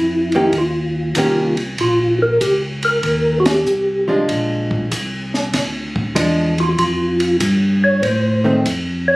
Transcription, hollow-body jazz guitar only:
0.35 0.52 D#3 medium
0.35 0.52 A#3 medium
0.35 0.53 C#4 medium
0.35 0.53 G4 medium
1.17 1.54 D#3 soft
1.17 1.55 A#3 medium
1.17 1.54 C#4 medium
1.17 1.55 G4 medium
4.08 4.86 F3 medium
4.08 4.87 G#3 medium
4.08 4.87 D4 medium
6.15 6.53 F3 soft
6.15 6.53 G#3 soft
6.15 6.53 D4 soft
8.44 8.63 D#3 medium
8.44 8.63 A3 medium
8.44 8.64 C4 medium

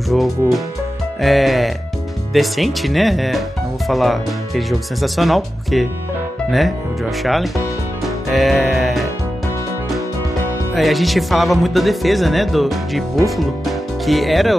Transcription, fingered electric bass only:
0.05 0.22 E2 loud
0.29 0.46 E2 medium
0.52 0.69 E3 loud
0.75 1.01 B1 medium
1.23 1.31 C#2 medium
1.34 1.43 B1 loud
1.45 1.62 G#1 loud
1.69 1.86 D#2 medium
1.93 2.10 E2 loud
2.17 2.50 G#2 medium
2.63 2.80 D#2 medium
2.87 3.04 E2 medium
3.10 3.27 G#2 medium
3.33 3.50 F#1 medium
3.56 3.73 G#1 medium
3.80 3.97 A1 loud
4.03 4.20 A1 medium
4.26 4.43 A2 loud
4.49 4.75 E2 medium
4.97 5.06 F#2 medium
5.09 5.17 E2 loud
5.20 5.37 C#2 medium
5.44 5.61 A1 loud
5.68 5.85 B1 loud
5.91 6.25 E2 medium
6.38 6.55 B1 loud
6.62 6.79 B1 loud
6.84 7.01 D#2 medium
7.08 7.25 G#1 medium
7.31 7.48 A1 medium
7.55 7.72 B1 loud
7.79 8.02 F#1 medium
8.02 8.19 A1 medium
8.25 8.42 B1 loud
8.49 8.66 B1 loud
8.72 9.06 C#2 loud
9.19 9.36 A1 loud
9.43 9.60 B1 loud
9.78 9.95 B1 medium
10.13 10.22 C#2 medium
10.25 10.33 B1 loud
10.37 10.54 B1 loud
10.60 10.86 A1 medium
11.07 11.15 B1 medium
11.19 11.27 D#2 medium
11.31 11.48 E2 loud
11.54 11.88 B1 medium
12.01 12.18 C#2 medium
12.25 12.42 B1 loud
12.48 12.65 E3 loud
12.71 12.88 E2 loud
12.95 13.12 E1 medium
13.18 13.35 G1 loud
13.42 13.76 D2 medium
13.89 14.05 B1 loud
14.12 14.29 D2 medium
14.36 14.53 G2 loud

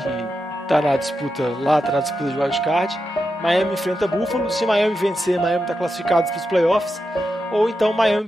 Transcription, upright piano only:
0.05 0.92 C#5 medium
0.94 1.57 C#5 medium
1.84 2.48 F5 medium
2.50 2.92 F5 medium
3.16 3.62 D#5 medium
3.60 4.09 C#5 medium
4.12 4.22 D#5 medium
4.21 4.31 C#5 medium
4.30 4.40 B4 medium
4.39 4.48 C#5 medium
4.49 5.12 C#5 medium
5.37 6.04 F5 medium
6.05 6.47 F5 medium
6.72 7.14 D#5 loud
7.15 8.03 C#5 medium
8.04 8.19 C#5 medium

